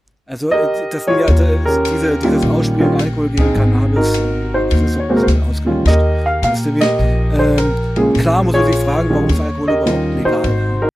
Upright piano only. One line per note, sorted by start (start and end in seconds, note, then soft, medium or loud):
0.51 1.08 G4 medium
0.51 1.63 A#4 medium
0.51 1.11 D#5 loud
1.07 2.20 F4 medium
1.07 1.66 G4 medium
1.07 1.62 C#5 loud
1.65 2.23 C#4 medium
1.65 2.21 G4 medium
1.65 2.25 A#4 loud
2.23 2.77 D#3 medium
2.23 2.77 G3 medium
2.23 3.34 A#3 medium
2.23 2.77 C#4 medium
2.23 2.77 F4 medium
2.23 3.34 G4 medium
2.80 2.97 D#3 medium
2.80 2.98 G3 medium
2.80 2.98 C#4 medium
2.80 2.98 F4 medium
3.38 4.49 C4 medium
3.38 3.96 D#4 medium
3.38 3.97 G#4 medium
3.96 4.54 D#4 medium
3.96 4.54 F#4 medium
3.96 4.54 A#4 medium
4.54 5.64 D#4 medium
4.54 5.08 F#4 medium
4.54 4.97 C5 medium
4.99 5.10 C#5 medium
5.09 5.26 C3 medium
5.09 5.26 G#3 medium
5.09 5.27 A#3 medium
5.09 5.27 F#4 medium
5.09 5.16 C5 medium
5.17 5.23 A#4 medium
5.23 5.29 C5 medium
5.66 5.83 D#3 medium
5.66 5.84 G3 medium
5.66 5.84 C#4 medium
5.66 5.84 F4 medium
5.87 6.81 G4 medium
5.87 6.80 A#4 medium
5.87 6.26 D#5 loud
6.26 6.43 F5 loud
6.44 6.53 F5 medium
6.81 7.92 G4 medium
6.81 7.56 A#4 medium
6.81 7.40 D#5 loud
7.39 7.58 C5 medium
7.58 7.97 A#4 medium
7.96 8.13 C#3 medium
7.96 8.13 G#3 medium
7.96 8.13 A#3 medium
7.96 9.07 C#4 medium
7.96 8.13 F4 medium
7.96 8.49 G#4 medium
8.54 9.09 F4 medium
8.54 9.26 G#4 medium
8.54 9.71 C#5 loud
9.10 9.27 D#3 medium
9.10 9.27 G3 medium
9.10 9.27 C#4 medium
9.10 9.27 F4 medium
9.68 10.40 G4 medium
9.68 10.40 A#4 medium
9.68 10.27 D#5 loud
9.86 10.21 D#3 medium
9.86 10.21 G3 soft
9.86 10.21 C#4 soft
9.86 10.21 F4 medium
10.25 10.81 D#4 medium
10.25 10.81 F#4 medium
10.25 10.84 C5 medium
10.82 10.89 D#4 medium
10.82 10.89 F#4 medium
10.82 10.89 A#4 medium